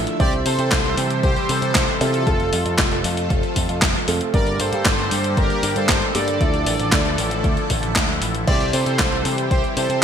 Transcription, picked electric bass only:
0.20 C2
0.46 C3
0.59 C3
0.72 C2
0.97 C3
1.23 C2
1.49 C3
1.62 C3
1.75 C2
2.01 C3
2.27 F1
2.53 F2
2.65 F2
2.79 F1
3.04 F2
3.30 F1
3.56 F2
3.69 F2
3.82 F1
4.08 F2
4.34 G1
4.60 G2
4.73 G2
4.86 G1
5.11 G2
5.37 G1
5.63 G2
5.76 G2
5.89 G1
6.15 G2
6.41 D2
6.66 A1
6.79 A1
6.92 D2
7.18 A1
7.44 D2
7.70 A1
7.83 A1
7.96 D2
8.22 A1
8.48 C2
8.73 C3
8.86 C3
8.99 C2
9.25 C3
9.51 C2
9.77 C3
9.90 C3

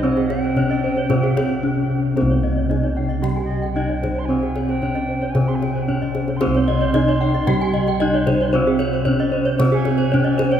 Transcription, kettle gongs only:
Already playing: C2
0.04 C4
1.11 C3
1.63 C#4
2.16 C4
2.21 C2
2.70 C#4
3.75 C#4
4.29 C4
5.35 C3
5.88 C#4
6.41 C4
6.46 C2
6.94 C#4
8.01 C#4
8.54 C4
9.07 C#4
9.60 C3
10.13 C#4

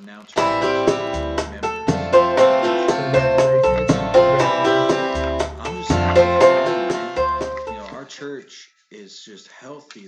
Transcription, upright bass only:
0.38 A1
1.13 D2
1.87 F2
3.13 D2
3.63 B1
3.88 A1
5.14 D2
5.89 F2
7.16 D2
7.66 C2
7.92 D2

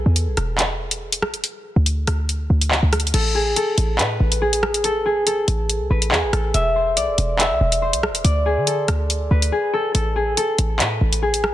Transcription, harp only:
Already playing: A4 B4
3.14 A4
3.35 G#4
3.56 A4
3.99 B4
4.42 G#4
4.84 A4
5.06 G#4
5.27 A4
5.91 B4
6.12 G#4
6.33 A4
6.54 E5
6.76 C5
6.97 D5
7.39 E5
7.82 C5
8.24 D5
8.46 G#4
8.67 A4
9.31 B4
9.52 G#4
9.73 A4
9.94 A4
10.16 G#4
10.37 A4
10.80 B4
11.22 G#4

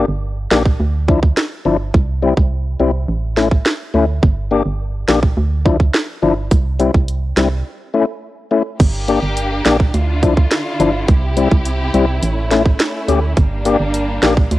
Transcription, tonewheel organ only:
0.51 A#3 D4 G4
1.08 F3 D4 E4
1.65 F3 D4 E4
2.22 G3 C4 E4
2.80 G3 C4 E4
3.37 A3 C#4 E4
3.94 A3 C#4 E4
4.51 A#3 D4 G4
5.08 A#3 D4 G4
5.65 F3 D4 E4
6.22 F3 D4 E4
6.79 G3 C4 E4
7.37 G3 C4 E4
7.94 A3 C#4 E4
8.51 A3 C#4 E4
9.08 A#3 D4 G4
9.65 A#3 D4 G4
10.22 F3 D4 E4
10.80 F3 D4 E4
11.37 G3 C4 E4
11.94 G3 C4 E4
12.51 A3 C#4 E4
13.08 A3 C#4 G4
13.65 A#3 D4 G4
14.22 A#3 D4 G4

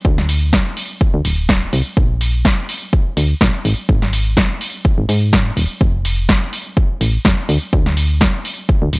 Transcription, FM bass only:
0.05 D2
1.14 D2
1.25 D1
1.73 C2
1.97 A#1
3.17 D2
3.41 A#1
3.65 G#1
3.89 G#1
4.98 G#1
5.09 G#2
5.57 D#1
5.81 F1
7.01 A1
7.25 F1
7.49 D2
7.73 D2
8.82 D2
8.93 D1

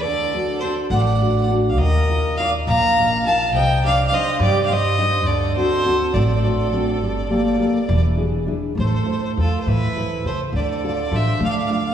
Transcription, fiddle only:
0.01 D5
0.60 C5
0.90 F#5
0.98 F#5
1.05 F#5
1.13 F#5
1.23 F#5
1.29 F#5
1.38 F#5
1.43 F#5
1.70 F5
1.78 D#5
2.37 F5
2.67 A#5
3.26 A5
3.54 G5
3.85 F5
4.07 F5
4.14 D#5
4.41 D5
4.66 F5
4.73 D#5
5.26 D5
5.56 C5
6.14 D5
6.20 D5
6.28 D5
6.35 D5
6.43 D5
6.52 D5
6.59 D5
6.65 D5
6.71 D5
6.82 D5
6.88 D5
6.93 D5
7.03 D5
7.08 D5
7.17 D5
7.25 D5
7.31 D5
7.37 D5
7.46 D5
7.53 D5
7.61 D5
7.68 D5
7.74 D5
7.82 D5
7.87 D5
7.97 D5
8.80 C5
8.86 C5
8.94 C5
9.03 C5
9.11 C5
9.19 C5
9.24 C5
9.40 A4
9.60 C5
9.68 B4
10.27 C5
10.56 D5
10.63 D5
10.70 D5
10.77 D5
10.87 D5
10.95 D5
11.01 D5
11.16 E5
11.44 F5
11.51 F5
11.58 F5
11.66 F5
11.72 F5
11.79 F5
11.87 F5

